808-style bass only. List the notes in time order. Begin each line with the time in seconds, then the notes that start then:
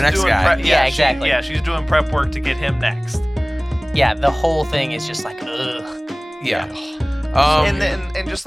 0.08 A#1
0.31 A#1
1.55 A#1
1.90 A#1
2.12 A#1
2.35 B1
2.68 A#2
3.14 A#1
3.37 B1
3.71 B1
3.94 B2
4.05 B1
4.73 D#3
7.00 A#1
7.35 A#1
7.58 A#1